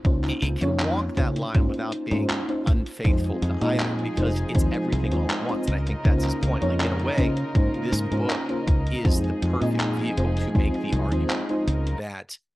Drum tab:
HH |xxxxxxxxxxxxxxxx|xxxxxxxxxxxxxxxx|xxxxxxxxxxxxxxxx|xxxxxxxxxxxxxxxx|
CP |-x--x-------x---|----x-------x---|-x--x-------x---|----x-------x---|
BD |o-----o-o-----o-|o-------o-------|o-----o-o-----o-|o-------o-------|